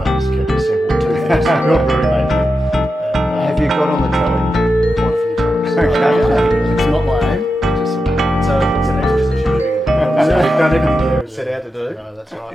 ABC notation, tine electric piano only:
X:1
M:4/4
L:1/16
Q:"Swing 16ths" 1/4=107
K:Cdor
V:1 name="Tine electric piano"
[E,B,CG] z2 [E,B,CG] z2 [E,B,CG]4 [E,B,CG]3 [E,B,CG]3 | [F,CEA] z2 [F,CEA] z2 [F,CEA]4 [F,CEA]3 [F,CEA]3 | [F,B,DA] z2 [F,B,DA] z2 [F,B,DA]4 [F,B,DA]3 [F,B,DA]3 | [F,B,DG] z2 [F,B,DG] z2 [F,B,DG]4 [F,B,DG]3 [F,B,DG]3 |
[E,B,CG] z2 [E,B,CG] z2 [E,B,CG]4 [E,B,CG]3 [E,B,CG]3 |]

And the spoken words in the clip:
I just kept it simple. Two things: build brewery, make beer. And uh, have you got on the telly? Quite a few times. Okay. it's not my aim. It just sort of happens. So, what's the next what's- business you're moving into? You've obviously you've done everything you set out to do No, that's right.